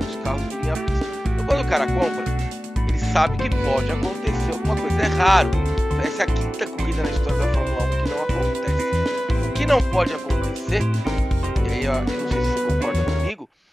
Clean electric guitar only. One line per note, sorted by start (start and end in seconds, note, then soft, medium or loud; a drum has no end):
0.00 muted clean electric guitar stroke soft
0.12 muted clean electric guitar stroke soft
0.24 0.38 A3 medium
0.24 0.37 E4 medium
0.24 0.36 G4 medium
0.37 0.49 A3 soft
0.37 0.50 E4 soft
0.37 0.50 G4 medium
0.50 muted clean electric guitar stroke soft
0.62 muted clean electric guitar stroke soft
0.75 0.88 A3 medium
0.75 0.87 E4 medium
0.75 0.86 G4 medium
0.87 0.98 A3 medium
0.87 0.99 E4 medium
0.87 1.00 G4 medium
1.00 muted clean electric guitar stroke soft
1.12 muted clean electric guitar stroke soft
1.25 1.44 A3 medium
1.25 1.38 E4 medium
1.25 1.36 G4 medium
1.38 muted clean electric guitar stroke soft
1.50 1.74 A3 medium
1.50 1.74 D4 medium
1.50 1.75 F#4 medium
1.75 muted clean electric guitar stroke soft
1.88 1.99 A3 soft
1.88 2.00 D4 medium
1.88 2.01 F#4 medium
2.01 muted clean electric guitar stroke soft
2.13 muted clean electric guitar stroke soft
2.26 2.39 A3 medium
2.26 2.38 D4 medium
2.26 2.38 F#4 medium
2.39 2.50 A3 soft
2.39 2.51 D4 soft
2.39 2.52 A4 medium
2.51 muted clean electric guitar stroke soft
2.64 muted clean electric guitar stroke soft
2.76 2.89 A3 medium
2.76 2.89 D4 medium
2.76 2.88 F#4 medium
2.89 3.00 A3 soft
2.89 3.01 D4 soft
2.89 3.02 F#4 medium
3.01 3.20 A3 medium
3.01 3.14 D4 medium
3.01 3.13 F#4 medium
3.14 muted clean electric guitar stroke soft
3.27 muted clean electric guitar stroke soft
3.39 3.55 A3 soft
3.39 3.50 D4 medium
3.39 3.51 F#4 medium
3.51 3.75 D4 medium
3.51 3.75 F#4 medium
3.51 3.76 B4 medium
3.77 muted clean electric guitar stroke soft
3.89 4.01 D4 medium
3.89 4.01 F#4 medium
3.89 4.02 D5 medium
4.02 muted clean electric guitar stroke soft
4.14 muted clean electric guitar stroke soft
4.27 4.40 D4 medium
4.27 4.39 F#4 medium
4.27 4.38 B4 medium
4.40 4.51 D4 soft
4.40 4.52 F#4 medium
4.40 4.52 B4 medium
4.52 muted clean electric guitar stroke soft
4.65 muted clean electric guitar stroke soft
4.77 4.90 D4 medium
4.77 4.90 F#4 medium
4.77 4.88 B4 medium
4.90 5.02 D4 soft
4.90 5.03 F#4 soft
4.90 5.03 B4 medium
5.15 muted clean electric guitar stroke soft
5.27 5.46 F4 medium
5.27 5.40 G4 medium
5.27 5.39 C#5 medium
5.40 muted clean electric guitar stroke soft
5.52 5.76 D4 medium
5.52 5.76 F#4 medium
5.52 5.77 C5 medium
5.78 muted clean electric guitar stroke soft
5.90 6.02 D4 medium
5.90 6.03 F#4 medium
5.90 6.04 C5 medium
6.04 muted clean electric guitar stroke soft
6.16 muted clean electric guitar stroke soft
6.28 6.42 D4 medium
6.28 6.41 F#4 medium
6.28 6.41 C5 medium
6.41 6.52 D4 soft
6.41 6.53 F#4 soft
6.41 6.54 D5 medium
6.54 muted clean electric guitar stroke soft
6.66 muted clean electric guitar stroke medium
6.78 6.91 D4 medium
6.78 6.91 F#4 medium
6.78 6.90 C5 medium
6.91 7.02 D4 soft
6.91 7.04 F#4 soft
6.91 7.05 C5 medium
7.04 7.23 D4 medium
7.04 7.16 F4 medium
7.04 7.15 B4 medium
7.16 muted clean electric guitar stroke soft
7.29 muted clean electric guitar stroke soft
7.41 7.53 D4 soft
7.41 7.54 F4 medium
7.41 7.54 B4 medium
7.54 7.77 C4 medium
7.54 7.77 E4 medium
7.54 7.78 B4 medium
7.79 muted clean electric guitar stroke soft
7.91 8.03 C4 medium
7.91 8.04 E4 medium
7.91 8.05 C5 medium
8.04 muted clean electric guitar stroke soft
8.17 muted clean electric guitar stroke soft
8.29 8.42 C4 medium
8.29 8.41 E4 medium
8.29 8.40 B4 medium
8.41 8.53 C4 soft
8.41 8.54 E4 medium
8.41 8.54 B4 medium
8.54 muted clean electric guitar stroke soft
8.67 muted clean electric guitar stroke soft
8.79 8.92 C4 medium
8.79 8.91 E4 medium
8.79 8.90 B4 medium
8.92 9.04 E4 medium
8.92 9.05 B4 medium
9.04 muted clean electric guitar stroke soft
9.17 muted clean electric guitar stroke soft
9.29 9.48 E4 medium
9.29 9.42 G4 medium
9.29 9.40 C5 medium
9.42 muted clean electric guitar stroke soft
9.54 9.78 E4 medium
9.54 9.78 G4 medium
9.54 9.79 C5 medium
9.79 muted clean electric guitar stroke soft
9.92 10.03 E4 soft
9.92 10.04 G4 soft
9.92 10.04 C5 medium
10.04 muted clean electric guitar stroke soft
10.17 muted clean electric guitar stroke soft
10.29 10.42 E4 medium
10.29 10.41 G4 medium
10.29 10.41 C5 medium
10.42 10.53 E4 soft
10.42 10.54 G4 medium
10.42 10.56 D5 medium
10.55 muted clean electric guitar stroke soft
10.67 muted clean electric guitar stroke soft
10.80 10.93 E4 medium
10.80 10.92 G4 medium
10.80 10.91 C5 medium
10.92 11.04 E4 medium
10.92 11.04 G4 soft
10.92 11.05 C5 medium
11.04 11.24 D#4 medium
11.04 11.17 G4 medium
11.04 11.16 C5 medium
11.18 muted clean electric guitar stroke soft
11.30 muted clean electric guitar stroke soft
11.43 11.55 D#4 medium
11.43 11.56 G4 medium
11.43 11.57 C5 medium
11.55 11.79 D4 medium
11.55 11.79 F#4 medium
11.55 11.80 B4 medium
11.80 muted clean electric guitar stroke soft
11.93 12.05 D4 medium
11.93 12.05 F#4 medium
11.93 12.06 D5 medium
12.06 muted clean electric guitar stroke soft
12.18 muted clean electric guitar stroke soft
12.31 12.44 D4 medium
12.31 12.43 F#4 medium
12.31 12.42 B4 medium
12.44 12.55 D4 soft
12.44 12.55 F#4 medium
12.44 12.56 B4 medium
12.56 muted clean electric guitar stroke soft
12.69 muted clean electric guitar stroke soft
12.81 12.94 D4 medium
12.81 12.93 F#4 medium
12.81 12.92 B4 medium
12.93 13.06 D4 soft
12.93 13.07 F#4 medium
12.93 13.07 B4 medium
13.06 muted clean electric guitar stroke soft
13.19 muted clean electric guitar stroke soft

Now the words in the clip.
os carros de irem à pista. Então, quando o cara compra, ele sabe que pode acontecer alguma coisa. É raro. Essa é a quinta corrida na história da Fórmula 1 que não acontece. O que não pode acontecer, e aí eu não sei se você concorda comigo,